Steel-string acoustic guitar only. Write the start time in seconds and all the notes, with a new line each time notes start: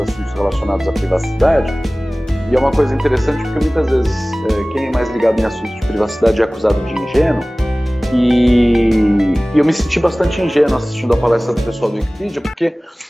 0.07 E3 A3 C#4 E4
0.52 A2 E3 A3 C#4 E4
0.95 E3 A3 C#4 E4
1.21 A3 C#4 E4
1.39 E2 B2 E3 G#3 B3 E4
1.65 E3 G#3 B3 E4
1.83 E3 G#3 B3 E4
2.27 E2 B2 E3 G#3 B3 E4
2.72 E3 G#3 B3 E4
2.98 E3 G#3 B3 E4
3.16 A2 E3 A3 C#4 E4
3.60 E3 A3 C#4 E4
4.04 A2 E3 A3 C#4 E4
4.49 E3 A3 C#4 E4
4.75 A3 C#4 E4
4.92 D3 A3 D4 F#4
5.19 A3 D4 F#4
5.37 D3 A3 D4 F#4
5.81 D3 A3 D4 F#4
6.25 D3 A3 D4 F#4
6.52 A3 D4 F#4
6.70 C3 E3 G3 C4 G4
6.96 G3 C4 G4
7.13 E3 G3 C4 G4
7.58 C3 E3 G3 C4 G4
8.03 E3 G3 C4 G4
8.29 G3 C4 G4
8.47 G2 D3 G3 B3 D4 G4
8.91 G3 B3 D4 G4
9.35 G2 D3 G3 B3 D4 G4
9.79 G3 B3 D4 G4
10.05 G3 B3 D4 G4
10.23 A2 E3 A3 C#4 A4
10.49 A3 C#4 A4
10.66 E3 A3 C#4 A4
11.11 A2 E3 A3 C#4 A4
11.56 E3 A3 C#4 A4
11.83 A3 C#4 A4
12.00 D3 F#3 A3 D4 F#4
12.27 A3 D4 F#4
12.44 F#3 A3